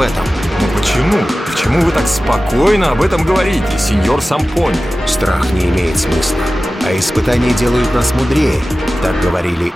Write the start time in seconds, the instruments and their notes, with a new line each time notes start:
Already playing: sub bass D#1, analog synth pad F#3 C#4 A#4
0.08 cross-stick, closed hi-hat, high conga, shaker
0.16 grand piano G#3 D#4 F#4 A#4 C#5
0.26 sub bass G#1, kick, closed hi-hat
0.35 cross-stick, snare
0.43 kick, closed hi-hat, high conga, shaker
0.50 grand piano G#3 D#4 F#4 A#4 C#5, cross-stick
0.60 sub bass G#1, snare, closed hi-hat
0.69 shaker
0.77 closed hi-hat, shaker
0.85 sub bass G#1, grand piano G#3 D#4 F#4 A#4 F5
0.95 cross-stick, closed hi-hat
1.10 grand piano G#3 D#4 F#4 A#4 C#5, closed hi-hat, shaker
1.29 snare, closed hi-hat
1.46 cross-stick, closed hi-hat, high conga, shaker
1.54 grand piano G#3 D#4 F#4 A#4 C#5
1.64 sub bass G#1, kick, closed hi-hat
1.73 cross-stick
1.81 kick, closed hi-hat, high conga, shaker
1.88 grand piano G#3 D#4 F#4 A#4 C#5, cross-stick
1.98 sub bass G#1, snare, closed hi-hat
2.07 shaker
2.15 closed hi-hat, shaker
2.23 sub bass G#1, grand piano G#3 D#4 F#4 A#4 F5
2.33 cross-stick, closed hi-hat
2.48 sub bass D#1, grand piano G#3 D#4 F#4 A#4 C#5, closed hi-hat, shaker
2.67 snare, closed hi-hat
2.83 cross-stick, closed hi-hat, high conga, shaker
2.92 grand piano G#3 D#4 F#4 A#4 C#5
3.01 sub bass G#1, kick, closed hi-hat
3.10 cross-stick, snare
3.19 kick, closed hi-hat, high conga, shaker
3.26 grand piano G#3 D#4 F#4 A#4 C#5, cross-stick, shaker
3.36 sub bass G#1, snare, closed hi-hat
3.45 shaker
3.53 closed hi-hat, shaker
3.61 sub bass G#1, grand piano G#3 D#4 F#4 A#4 F5
3.70 cross-stick, closed hi-hat
3.79 shaker
3.88 sub bass D#2, closed hi-hat, shaker
3.94 grand piano G#3 D#4 F#4
3.98 grand piano A#4 C#5
4.05 sub bass D#1, snare, closed hi-hat
4.14 kick
4.22 cross-stick, closed hi-hat, high conga, shaker
4.39 sub bass F1, analog synth pad G3 D#4 A#4, synth arpeggio sound D#4, kick, closed hi-hat
4.48 cross-stick
4.57 kick, closed hi-hat, high conga, shaker
4.64 grand piano F3 C4 D#4 G4 A#4, cross-stick
4.74 sub bass F1, snare, closed hi-hat
4.83 shaker
4.91 synth arpeggio sound F4, closed hi-hat, shaker
4.98 sub bass F1, grand piano F3 C4 D#4 G4 D#5
5.09 synth arpeggio sound D#4, cross-stick, closed hi-hat
5.24 sub bass C2, grand piano F3 C4 D#4 G4 A#4, closed hi-hat, shaker
5.43 snare, closed hi-hat
5.60 synth arpeggio sound G4, cross-stick, closed hi-hat, high conga, shaker
5.67 grand piano F3 C4 D#4 G4 A#4
5.77 sub bass F1, kick, closed hi-hat
5.86 cross-stick, snare
5.95 synth arpeggio sound D#4, kick, closed hi-hat, high conga, shaker
6.02 grand piano F3 C4 D#4 G4 A#4, cross-stick
6.12 sub bass F1, snare, closed hi-hat
6.21 shaker
6.29 synth arpeggio sound D#4, closed hi-hat, shaker
6.36 sub bass F1, grand piano F3 C4 D#4 G4 D#5
6.46 synth arpeggio sound D#4, cross-stick, closed hi-hat
6.62 grand piano F3 C4 D#4 G4 A#4, synth arpeggio sound A#4, closed hi-hat, shaker
6.81 snare, closed hi-hat
6.98 cross-stick, closed hi-hat, high conga, shaker
7.06 grand piano F3 C4 D#4 G4 A#4
7.15 sub bass F1, synth arpeggio sound D#4, kick, closed hi-hat
7.24 cross-stick
7.33 kick, closed hi-hat, high conga, shaker
7.40 grand piano F3 C4 D#4 G4 A#4, cross-stick
7.50 sub bass F1, snare, closed hi-hat
7.59 shaker
7.67 synth arpeggio sound F4, closed hi-hat, shaker
7.74 sub bass F1, grand piano F3 C4 D#4 G4 D#5
7.84 synth arpeggio sound D#4, cross-stick, closed hi-hat
8.00 sub bass C2, grand piano F3 C4 D#4 G4 A#4, closed hi-hat, shaker
8.19 snare, closed hi-hat
8.36 synth arpeggio sound G4, cross-stick, closed hi-hat, high conga, shaker
8.43 grand piano F3 C4 D#4 G4 A#4
8.53 sub bass F1, kick, closed hi-hat
8.62 cross-stick, snare
8.70 synth arpeggio sound D#4, kick, closed hi-hat, high conga, shaker
8.78 grand piano F3 C4 D#4 G4 A#4, cross-stick
8.88 sub bass F1, snare, closed hi-hat
8.97 shaker
9.05 synth arpeggio sound D#4, closed hi-hat, shaker
9.12 sub bass F1, grand piano F3 C4 D#4 G4 D#5
9.22 synth arpeggio sound D#4, cross-stick, closed hi-hat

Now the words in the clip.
этом. Ну почему? Почему вы так спокойно об этом говорите, сеньор Сампоньо? Страх не имеет смысла. А испытания делают нас мудрее, так говорили